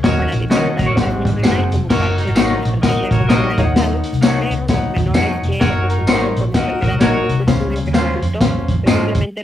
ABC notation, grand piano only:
X:1
M:4/4
L:1/8
Q:"Swing" 1/4=129
K:Gblyd
V:1 name="Grand piano"
[DGe] z [DGe] z [CAg] z [CAg] z | [EBg] z [EBg] z [EBg] z [EBe] [Edfg]- | [Edfg] z [Edg] z [Edg] z [Edg] z | [EBg] z [EBc] z [EBg] z [EBg] z |
[Dcf] z [Dcf] z [Dcf] z [Dce] z |]
V:2 name="Grand piano" clef=bass
E,3 z A,,3 z | z6 z E,- | E,2 z6 | z8 |
D,3 z4 z |]